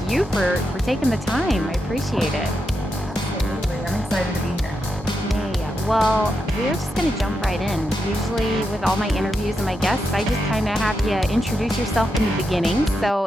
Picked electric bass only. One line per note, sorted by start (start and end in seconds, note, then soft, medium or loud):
0.06 0.21 G1 medium
0.30 0.45 G1 medium
0.54 0.69 F1 medium
0.79 0.94 G1 medium
1.02 1.17 G1 medium
1.26 1.41 G1 medium
1.50 1.65 G2 medium
1.74 1.89 G1 medium
1.97 2.12 G1 medium
2.21 2.36 G1 medium
2.43 2.59 F1 medium
2.69 2.84 G1 medium
2.90 3.06 G1 medium
3.15 3.30 G1 medium
3.40 3.55 G2 medium
3.63 3.78 G1 medium
3.86 4.01 G1 medium
4.10 4.25 G1 medium
4.33 4.48 F1 medium
4.58 4.73 G1 medium
4.81 4.96 G1 medium
5.04 5.19 G1 medium
5.30 5.44 G2 medium
5.53 5.68 G1 medium
5.76 5.91 G1 medium
5.99 6.14 G1 medium
6.23 6.38 F1 medium
6.48 6.63 G1 medium
6.71 6.86 G1 medium
6.94 7.09 G1 medium
7.20 7.34 G2 medium
7.43 7.58 G1 medium
7.65 7.80 G1 medium
7.89 8.04 G1 medium
8.11 8.26 F1 medium
8.38 8.52 G1 medium
8.59 8.75 G1 medium
8.84 8.99 G1 medium
9.09 9.24 G2 medium
9.33 9.48 G1 medium
9.56 9.70 G1 medium
9.79 9.94 G1 medium
10.03 10.18 F1 medium
10.28 10.42 G1 medium
10.50 10.65 G1 medium
10.74 10.89 G1 medium
10.99 11.13 G2 medium
11.23 11.37 G1 medium
11.46 11.60 G1 medium
11.68 11.83 G1 medium
11.91 12.06 F1 medium
12.16 12.30 G1 medium
12.40 12.54 G1 medium
12.65 12.79 G1 medium
12.87 13.01 G2 medium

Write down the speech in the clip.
you for for taking the time. I appreciate it. Absolutely. I'm excited to be here. Yeah, yeah. Well, we're just going to jump right in. Usually, with all my interviews and my guests, I just kind of have you introduce yourself in the beginning. So,